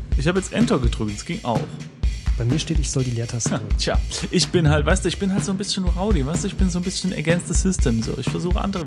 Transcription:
0.12 kick loud
0.12 hi-hat pedal medium
0.12 open hi-hat loud
0.36 clap medium
0.36 hi-hat pedal medium
0.36 open hi-hat medium
0.61 snare loud
0.61 clap medium
0.61 hi-hat pedal medium
0.61 open hi-hat loud
0.84 kick loud
0.84 hi-hat pedal medium
0.84 open hi-hat medium
1.08 hi-hat pedal medium
1.08 open hi-hat loud
1.32 hi-hat pedal medium
1.32 open hi-hat medium
1.56 snare loud
1.56 clap medium
1.56 hi-hat pedal medium
1.56 open hi-hat loud
1.80 snare soft
1.80 hi-hat pedal medium
1.80 open hi-hat medium
2.03 kick loud
2.03 hi-hat pedal medium
2.03 open hi-hat loud
2.27 kick medium
2.27 clap medium
2.27 hi-hat pedal medium
2.27 open hi-hat medium
2.51 snare loud
2.51 clap medium
2.51 hi-hat pedal medium
2.51 open hi-hat medium
2.75 kick medium
2.75 hi-hat pedal medium
2.75 open hi-hat medium
2.99 hi-hat pedal medium
2.99 open hi-hat loud
3.23 hi-hat pedal medium
3.23 open hi-hat medium
3.46 snare loud
3.46 clap medium
3.46 hi-hat pedal medium
3.46 open hi-hat loud
3.70 kick medium
3.70 hi-hat pedal medium
3.70 open hi-hat medium
3.94 kick loud
3.94 hi-hat pedal medium
3.94 open hi-hat loud
4.18 clap medium
4.18 hi-hat pedal medium
4.18 open hi-hat medium
4.42 snare medium
4.42 clap medium
4.55 high tom medium
4.66 mid tom loud
4.78 floor tom medium
4.90 kick loud
4.90 hi-hat pedal medium
4.90 open hi-hat loud
5.14 hi-hat pedal medium
5.14 open hi-hat medium
5.38 snare loud
5.38 clap medium
5.38 hi-hat pedal medium
5.38 open hi-hat loud
5.62 hi-hat pedal medium
5.62 open hi-hat medium
5.87 kick loud
5.87 hi-hat pedal medium
5.87 open hi-hat loud
6.10 kick medium
6.10 clap medium
6.10 hi-hat pedal medium
6.10 open hi-hat medium
6.35 snare loud
6.35 clap medium
6.35 hi-hat pedal medium
6.35 open hi-hat medium
6.59 kick medium
6.59 hi-hat pedal medium
6.59 open hi-hat medium
6.83 hi-hat pedal medium
6.83 open hi-hat loud
7.07 hi-hat pedal medium
7.07 open hi-hat medium
7.30 snare loud
7.30 clap medium
7.30 hi-hat pedal medium
7.30 open hi-hat loud
7.54 kick medium
7.54 hi-hat pedal medium
7.54 open hi-hat medium
7.79 kick loud
7.79 hi-hat pedal medium
7.79 open hi-hat loud
8.03 clap medium
8.03 hi-hat pedal medium
8.03 open hi-hat medium
8.27 snare loud
8.27 clap medium
8.27 hi-hat pedal medium
8.27 open hi-hat medium
8.51 kick loud
8.51 hi-hat pedal medium
8.51 open hi-hat medium
8.75 hi-hat pedal medium
8.75 open hi-hat loud

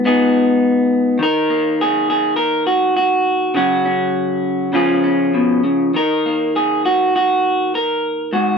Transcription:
0.00 1.17 G#2 medium
0.05 1.17 B3 medium
0.05 1.17 D#4 medium
0.05 1.18 G#4 medium
1.19 3.51 D#3 medium
1.19 1.79 A#4 loud
1.50 3.52 A#3 soft
1.81 2.09 G#4 medium
2.10 2.36 G#4 medium
2.36 2.66 A#4 medium
2.67 2.95 F#4 medium
2.97 3.55 F#4 medium
3.55 4.70 C#3 medium
3.55 4.71 F#3 medium
3.55 3.84 C#4 medium
3.55 4.75 F#4 medium
3.85 4.71 C#4 soft
4.73 5.34 C#3 medium
4.73 5.91 F3 medium
4.73 5.03 C#4 medium
4.73 5.92 F4 soft
4.73 5.92 G#4 medium
5.04 5.91 C#4 soft
5.34 5.64 B2 soft
5.64 5.94 C#3 medium
5.94 8.30 D#3 medium
5.94 6.56 A#4 medium
6.26 8.30 A#3 soft
6.56 6.85 G#4 medium
6.85 7.15 F#4 medium
7.16 7.75 F#4 medium
7.75 8.33 A#4 medium
8.33 8.57 G#2 medium
8.33 8.57 F#4 medium

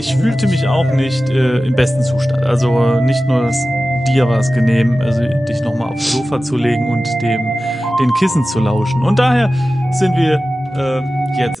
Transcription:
0.00 0.87 D4 soft
0.00 0.10 F4 soft
0.00 1.15 G4 soft
0.06 1.72 C2 soft
0.06 0.91 E5 medium
0.33 1.99 G2 soft
0.61 2.28 G3 soft
0.88 1.43 D4 soft
0.88 1.75 C5 medium
1.16 2.82 G4 soft
1.44 2.55 D4 soft
1.73 3.44 C2 soft
1.73 2.60 D5 medium
2.00 3.43 G2 soft
2.29 6.19 G3 soft
2.56 3.12 D4 soft
2.56 3.39 E5 medium
2.83 4.47 G4 soft
3.14 3.44 D4 soft
3.39 5.04 F2 soft
3.39 4.19 F5 medium
3.68 5.04 C3 soft
3.93 7.83 A#3 soft
4.21 4.72 D#4 soft
4.21 5.01 D#5 medium
4.48 6.65 G4 soft
4.74 5.04 D#4 soft
4.99 6.65 G2 soft
4.99 5.78 D5 medium
5.26 6.65 D3 soft
5.53 6.65 A3 soft
5.79 6.34 D4 soft
5.79 6.19 G5 medium
6.08 9.30 F4 soft
6.36 6.66 D4 soft
6.61 8.28 A#2 soft
6.61 7.85 F5 medium
6.90 10.80 F3 soft
7.18 8.77 G#3 soft
7.46 7.97 C#4 soft
7.72 9.04 D#4 soft
7.83 8.25 C6 medium
7.99 8.28 C#4 soft
8.23 9.87 F2 soft
8.23 9.03 A#5 medium
8.52 9.87 C3 soft
8.78 10.37 G#3 soft
9.03 9.56 D#4 soft
9.03 9.83 G#5 medium
9.31 10.89 F4 soft
9.57 9.87 D#4 soft
9.82 11.44 F#2 soft
9.82 10.63 F#5 medium
10.12 11.55 C#3 soft
10.38 11.55 G#3 soft
10.63 11.16 C#4 soft
10.63 11.55 F#5 medium
10.90 11.55 F4 soft
11.17 11.55 C#4 soft
11.45 11.55 F#2 soft

